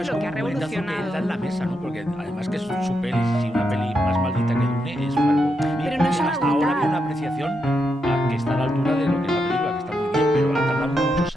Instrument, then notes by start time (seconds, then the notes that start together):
grand piano
Already playing: F3 F5
0.12 D#3 D#5
0.34 C#3
0.56 D#3
0.76 F3
0.98 F#3
1.20 G#3
1.42 F#3
1.64 F3
1.84 D#3
2.06 F3
2.28 F#3
2.48 G#3
2.69 F#3 F#5
3.12 A#2 F5
3.34 D#5
3.54 G#2 F5
3.76 F#5
3.95 F#2 G#5
4.15 A#5
4.35 A#2
4.55 B2
4.96 C#3
5.17 D3 G#5
5.37 F#5
5.59 D#3 F5
5.80 F#5
5.99 F3 G#5
6.20 A#5
6.42 D3 B5
6.62 A#5
6.82 D#3 G#5
7.22 F#5
7.43 F5
7.63 C#3 F5
8.03 C3 F4
8.24 A#2
8.46 C3 D#4
8.65 C#3
8.85 D#3 C#4
9.07 F3
9.29 F4
9.50 F#4
9.92 G#4
10.14 D#3 A4
10.34 C#3
10.55 C3 A#4
10.77 C#3
10.96 D#3 C5
11.17 F3